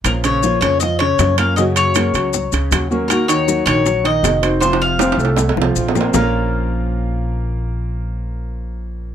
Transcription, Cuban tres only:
X:1
M:4/4
L:1/8
Q:1/4=158
K:Bbm
V:1 name="Cuban tres"
B d2 d e d2 f | e d6 z | B d2 d2 e3 | c f3 z4 |
f8- | f8 |]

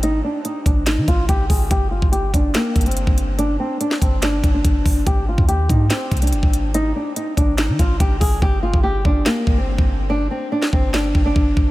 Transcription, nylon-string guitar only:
X:1
M:4/4
L:1/16
Q:1/4=143
K:Gphr
V:1 name="Nylon-string guitar"
E2 D2 E2 D2 E2 F2 G2 A2 | G2 F2 G2 D2 B,3 C4- C | D2 C2 D2 C2 D3 D4- D | G2 F2 G2 E2 C3 D4- D |
E2 D2 E2 D2 E2 F2 G2 A2 | G2 F2 G2 D2 B,3 C4- C | D2 C2 D2 C2 D3 D4- D |]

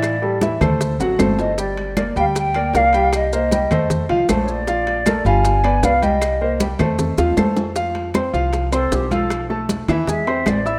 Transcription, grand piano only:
X:1
M:4/4
L:1/8
Q:1/4=156
K:Gm
V:1 name="Grand piano"
[=E,=E=e] [G,GA] [E,Ee] [A,Ac]2 [^F,^F^f] [A,Ac]2 | [G,Gg]2 [B,Bd] [G,Gg]2 [B,Bd] [B,Bd] [G,Gg]- | [G,Gg] [B,Bc] [G,Gg] [A,Ac]2 [F,Ff] [A,Ac]2 | [F,Ff]2 [A,AB] [G,Ff]2 [=B,=Bd] [B,Bd] [G,Gg]- |
[G,Gg] [B,Bc] [G,Gg] [A,Ac]2 [F,Ff] [A,Ac]2 | [K:F] [F,Ff]2 [Ccc'] [F,Ff]2 [Ccc']2 [F,Ff]- | [F,Ff] [A,Aa]2 [E,Ee] [^G,^G^g] [^B,^B^b]2 [Eee'] |]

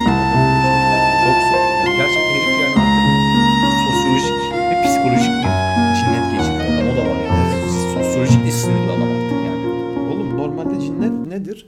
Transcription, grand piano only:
X:1
M:3/4
L:1/8
Q:1/4=65
K:Bbm
V:1 name="Grand piano"
(3C,, C, C (3E F c (3F E C | (3D,, D, B, (3D F B (3F D B, | (3G,, B, [DF] (3E,, B, [CE] (3F,, F, [CE] | (3B,, F, B, (3D F D (3F D B, |]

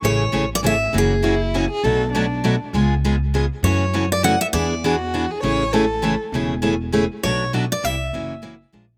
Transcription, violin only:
X:1
M:3/4
L:1/8
Q:"Swing" 1/4=200
K:A
V:1 name="Violin"
z6 | z2 E3 G | A2 D4 | z6 |
z6 | z2 F3 G | c2 A4 | z6 |
z6 | z6 |]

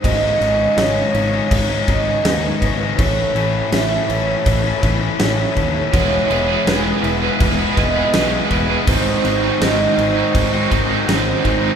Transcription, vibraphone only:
X:1
M:4/4
L:1/8
Q:1/4=82
K:E
V:1 name="Vibraphone"
d2 c c2 z B2 | c2 e c2 z c2 | c2 B B2 d B2 | ^B2 d B2 z B2 |]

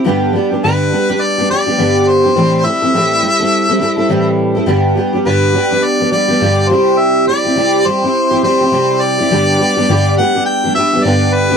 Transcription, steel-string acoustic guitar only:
X:1
M:4/4
L:1/16
Q:"Swing 16ths" 1/4=104
K:G
V:1 name="Steel-string acoustic guitar"
[G,,D,G,B,DG]2 [G,B,DG] [G,B,DG] [G,,D,G,B,DG]2 [G,B,DG] [G,B,DG]2 [G,B,DG] [G,B,DG] [G,B,DG] [G,,D,G,B,DG]3 [G,B,DG] | [A,,E,G,CEA]2 [G,CEA] [G,CEA] [A,,E,G,CEA]2 [G,CEA] [G,CEA]2 [G,CEA] [G,CEA] [G,CEA] [A,,E,G,CEA]3 [G,CEA] | [G,,D,G,B,DG]2 [G,B,DG] [G,B,DG] [G,,D,G,B,DG]2 [G,B,DG] [G,B,DG]2 [G,B,DG] [G,B,DG] [G,B,DG] [G,,D,G,B,DG]2 [C,G,CEG]2- | [C,G,CEG]2 [G,CEG] [CEG] [C,G,CEG]2 [G,CEG] [CEG]2 [CEG] [G,CEG] [CEG] [C,G,CEG]3 [CEG] |
[G,,D,G,B,DG]2 [G,B,DG] [G,B,DG] [G,,D,G,B,DG]2 [G,B,DG] [G,B,DG]2 [G,B,DG] [G,B,DG] [G,B,DG] [G,,D,G,B,DG]3 [G,B,DG] |]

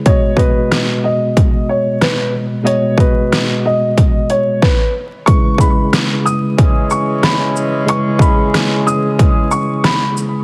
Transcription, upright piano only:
X:1
M:4/4
L:1/8
Q:"Swing 16ths" 1/4=92
K:C#m
V:1 name="Upright piano"
c B2 d2 c B z | c B2 d2 c B z | c' b2 d'2 c' b z | c' b2 d'2 c' b z |]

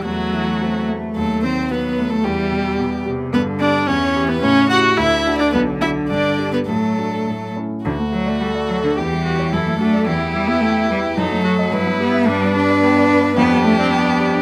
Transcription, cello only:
X:1
M:2/4
L:1/16
Q:1/4=109
K:Em
V:1 name="Cello" clef=bass
A,8 | F,4 F,4 | E,4 B,,2 C,2 | [K:D] D,4 E,4 |
C,4 D,4- | D,8 | F,6 z2 | D,2 F, A, G,2 F, D, |
E,6 A,2 | E,2 G, B, A,2 G,2 | F,6 B,2 | [K:G] G,2 D6 |
B,2 A, C B,4 |]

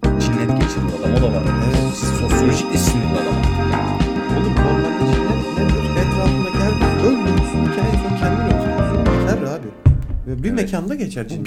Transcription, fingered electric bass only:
X:1
M:4/4
L:1/16
Q:"Swing 16ths" 1/4=106
K:Bb
V:1 name="Fingered electric bass" clef=bass
C,,2 z C, z C,, z E,, D,,2 C,,2 C, z C,, =E,,, | F,,,2 z F,, z E,, z C,, F,,,2 G,,,2 z2 _C,,2 | C,,2 z C, z C,, z E,, D,,2 C,,2 C, z C,, =E,,, | F,,,2 z F,, z E,, z C,, z2 F,,,2 z2 A,,,2 |
B,,,2 z12 z2 |]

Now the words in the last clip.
cinnet geçiriyor adam. O da var yani. Evet. Siz sosyolojik de sinirli adam artık yani. Oğlum normalde cinnet nedir? Etrafındaki herkesi öldürürsün. En son kendini öldürürsün. Biter abi. Bir Evet. mekanda geçer Bu cinnet.